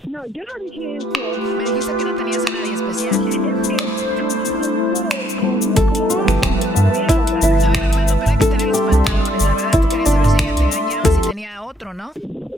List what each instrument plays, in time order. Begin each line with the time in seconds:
0.48 analog synth pad A3 E4 F4 G4 B4, cabasa
0.67 cabasa
1.00 cabasa
1.15 finger snap, cabasa
1.33 cabasa
1.66 cabasa
1.81 cabasa
1.99 cabasa
2.32 cabasa
2.47 finger snap, cabasa
2.65 cabasa
2.98 cabasa
3.11 fm electric piano G3 C4 D4 E4, analog synth pad D4 C5, cabasa
3.15 fm electric piano A4
3.31 cabasa
3.64 cabasa
3.79 finger snap, cabasa
3.97 cabasa
4.30 cabasa
4.45 cabasa
4.63 cabasa
4.96 cabasa
5.11 finger snap, cabasa
5.29 cabasa
5.42 fm electric piano G3 B3 E4 F4 A4
5.62 cabasa
5.75 sub bass G1, analog synth pad F3 B4 E5 A5, fm electric piano G3 B3 E4 F4 A4, nylon-string guitar A4, kick, closed hi-hat, cabasa
5.95 closed hi-hat, cabasa
6.10 nylon-string guitar G4, cabasa
6.25 sub bass G1, fm electric piano F3 G3 B3 E4, finger snap, cabasa
6.29 fm electric piano A4
6.43 sub bass D1, finger snap, kick, closed hi-hat, cabasa
6.61 closed hi-hat
6.76 sub bass G2, cabasa
6.94 cabasa
7.09 nylon-string guitar E4, kick, closed hi-hat, cabasa
7.27 closed hi-hat
7.41 sub bass G1, nylon-string guitar E4, cabasa
7.60 cabasa
7.75 finger snap, kick, closed hi-hat, cabasa
7.93 closed hi-hat
8.08 cabasa
8.25 sub bass G1, mid tom, cabasa
8.39 fm electric piano G3 C4 D4 E4 A4, analog synth pad A4 D5 C6, nylon-string guitar A4, kick, closed hi-hat, cabasa
8.59 closed hi-hat, cabasa
8.73 nylon-string guitar G4, cabasa
8.89 sub bass C2, fm electric piano G3 C4 D4 E4, cabasa
8.93 fm electric piano A4
9.07 sub bass G1, finger snap, kick, closed hi-hat, cabasa
9.25 closed hi-hat
9.40 sub bass G1, cabasa
9.58 cabasa
9.73 sub bass G1, nylon-string guitar E4, kick, closed hi-hat, cabasa
9.90 closed hi-hat
10.06 sub bass G1, nylon-string guitar D4, cabasa
10.24 mid tom, cabasa
10.39 finger snap, kick, closed hi-hat, cabasa
10.57 sub bass C2, closed hi-hat
10.71 analog synth pad G4, cabasa
10.91 cabasa
11.03 sub bass D2, fm electric piano F3 C4 D4 E4 G4, nylon-string guitar A4, kick, closed hi-hat, cabasa
11.23 closed hi-hat, cabasa